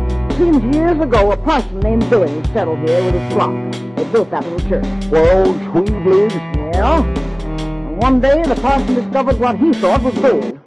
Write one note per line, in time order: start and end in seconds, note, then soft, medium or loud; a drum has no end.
0.00 0.25 B1 medium
0.00 0.47 B2 medium
0.00 3.25 G3 medium
0.00 3.26 B3 medium
0.00 3.26 E4 medium
0.00 3.27 F#4 medium
0.10 closed hi-hat soft
0.30 1.12 E1 medium
0.30 snare loud
0.30 closed hi-hat medium
0.53 1.11 B2 medium
0.53 closed hi-hat soft
0.73 closed hi-hat medium
1.14 1.84 E1 medium
1.14 kick loud
1.14 closed hi-hat medium
1.59 closed hi-hat medium
1.82 1.99 B1 medium
1.82 2.39 B2 medium
1.82 kick loud
2.01 snare loud
2.01 closed hi-hat medium
2.26 snare soft
2.44 4.44 B2 loud
2.44 kick medium
2.44 closed hi-hat medium
2.87 open hi-hat medium
3.10 kick medium
3.29 4.56 G3 medium
3.29 4.57 B3 medium
3.29 4.57 E4 medium
3.29 closed hi-hat medium
3.33 4.58 F#4 medium
3.73 closed hi-hat loud
3.97 snare loud
4.16 closed hi-hat medium
4.40 snare soft
4.58 5.20 E1 medium
4.58 5.19 G3 medium
4.58 kick medium
4.58 closed hi-hat medium
4.83 snare medium
5.01 closed hi-hat medium
5.25 5.42 E1 loud
5.25 5.82 G3 medium
5.25 kick medium
5.45 snare loud
5.45 closed hi-hat medium
5.86 6.66 E3 loud
5.86 kick medium
5.86 closed hi-hat medium
6.12 snare soft
6.30 closed hi-hat medium
6.54 kick loud
6.72 7.11 B1 medium
6.72 7.34 E3 medium
6.72 10.11 G3 medium
6.72 10.11 C4 medium
6.72 10.12 E5 medium
6.72 closed hi-hat medium
6.77 10.13 G4 medium
6.97 closed hi-hat soft
7.16 7.98 E1 medium
7.16 snare loud
7.16 closed hi-hat medium
7.40 7.97 D#3 medium
7.40 closed hi-hat soft
7.58 closed hi-hat medium
8.02 8.64 E1 medium
8.02 kick medium
8.02 closed hi-hat medium
8.44 snare medium
8.44 closed hi-hat medium
8.56 snare medium
8.56 closed hi-hat medium
8.68 8.85 E1 loud
8.68 9.25 G3 medium
8.68 snare medium
8.68 closed hi-hat medium
8.78 snare medium
8.78 closed hi-hat medium
8.88 snare loud
8.88 closed hi-hat medium
9.12 snare soft
9.31 10.51 A3 loud
9.31 kick medium
9.31 closed hi-hat medium
9.73 open hi-hat medium
9.96 kick medium
10.16 10.51 G3 medium
10.16 10.51 C4 medium
10.16 10.51 E4 medium
10.16 10.51 G4 medium
10.16 snare medium
10.16 closed hi-hat medium
10.41 snare soft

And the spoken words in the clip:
Seems years ago a parson named Billings settled here with his flock. They built that little church. Where old Swede lives? Yeah. And one day the parson discovered what he thought was gold.